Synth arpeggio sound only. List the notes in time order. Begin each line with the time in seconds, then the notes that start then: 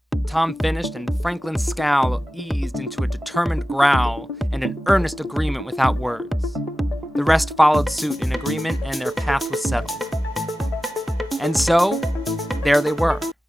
0.12 D4
0.25 A4
0.36 E4
0.49 D4
0.60 D5
0.72 E4
0.84 E4
0.96 F4
1.08 D4
1.20 A4
1.32 E4
1.44 F4
1.55 D5
1.68 F4
1.79 E4
1.91 F4
2.03 D4
2.15 D5
2.27 E5
2.39 F4
2.50 D5
2.63 F4
2.74 E5
2.87 F4
2.98 D4
3.10 D5
3.22 E5
3.34 F4
3.46 D5
3.58 F4
3.70 D4
3.82 F4
3.93 D4
4.06 A4
4.17 E4
4.29 D4
4.41 D5
4.53 E4
4.65 E4
4.77 F4
4.89 D4
5.01 A4
5.12 E4
5.25 F4
5.36 D5
5.48 F4
5.60 E4
5.72 F4
5.84 D4
5.96 D5
6.08 E5
6.20 F4
6.31 D5
6.44 F4
6.55 E5
6.68 F4
6.79 D4
6.91 D5
7.03 F4
7.15 D4
7.27 E4
7.39 E4
7.51 E4
7.63 E4
7.74 C#4
7.87 C#5
7.98 E4
8.10 C#4
8.22 E5
8.34 E4
8.46 E4
8.58 A4
8.69 C#4
8.82 C#5
8.93 E4
9.06 A4
9.17 E5
9.29 A4
9.41 E4
9.53 A4
9.65 C#4
9.77 E5
9.89 A5
10.01 A4
10.12 E5
10.25 A5
10.36 A5
10.48 A4
10.60 C#4
10.72 E5
10.84 A5
10.96 A4
11.08 E5
11.20 A4
11.31 C#4
11.44 A4
11.55 C#4
11.68 C#5
11.79 E4
11.91 C#4
12.03 E5
12.15 E4
12.27 E4
12.39 A4
12.51 C#4
12.63 C#5
12.74 E4
12.87 A4
12.98 E5
13.10 A4
13.22 E4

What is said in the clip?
Tom finished, and Franklin's scowl eased into a determined growl and an earnest agreement without words. The rest followed suit in agreement, and their path was settled. And so, there they were,